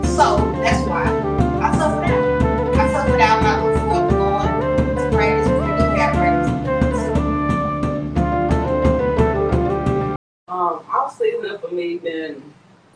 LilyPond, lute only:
\new Staff \with { instrumentName = "Lute" } { \time 6/8 \key d \dorian \tempo 4. = 118 f4. c'4 b8 | a8 g8 f8 g4. | b8 b8 a8 b16 b16 c'8 c'8 | b8 a8 b8 a4 f8 |
g8 g8 a8 c'4 b8 | a8 b8 c'8 e'4 d'8 | f4 r8 c'8. b16 a8 | d'2~ d'8 r8 |
f8 g8 a16. d'32 c'8 c'8 b8 | a8 g8 f8 g4 g8 | }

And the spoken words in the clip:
So that's why I tough it out. I tough it out and I look forward to going to practice when we do have practice now. So Um, off season for me been